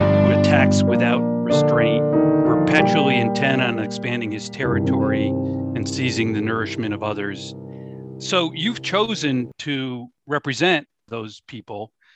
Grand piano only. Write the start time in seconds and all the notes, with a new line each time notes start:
Already playing: G3
0.27 G3
0.58 G3
0.87 A#2 F3 A#3 D4
1.50 D3 D4
2.13 D#3 D#4
2.45 F3 F4
2.78 A#2 G3 A#3 G4
4.62 C2
4.70 G2
4.77 D#3
4.85 C4
4.92 G4
5.00 C5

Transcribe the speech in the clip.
who attacks without restraint, perpetually intent on expanding his territory and seizing the nourishment of others. So you've chosen to represent those people